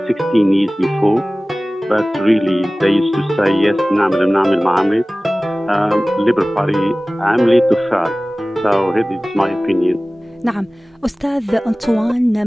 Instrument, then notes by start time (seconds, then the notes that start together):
lute
Already playing: F#3 D4
0.19 E3 B4
0.68 A4
0.83 D3 G4
1.17 F#3
1.49 B3 F#4
1.82 A3
1.98 E4
2.14 G3 D4
2.47 F#3
2.63 F#4
2.80 E3 E4
3.13 D3 G4
3.29 A4
3.45 E3 E4 B4
3.63 F#3
3.78 G3 C5
3.95 A3
4.11 B3 D5
4.44 C4 E5
4.61 B3
4.77 A3 F#5
5.09 G3
5.25 F#3 E5
5.42 E3 G4
5.74 D3
5.91 E3 C5
6.07 F#3 B4
6.40 E3 A4
6.57 D3
6.74 D#3 B4
7.07 E3
7.38 C3 C4 E4
7.72 E4
8.05 B2 B4
8.38 A2
8.56 A4
8.72 B2 G4
9.24 F#4
9.36 E3 G3 B3
9.41 E4
11.48 G3 B3
11.83 F#3 D4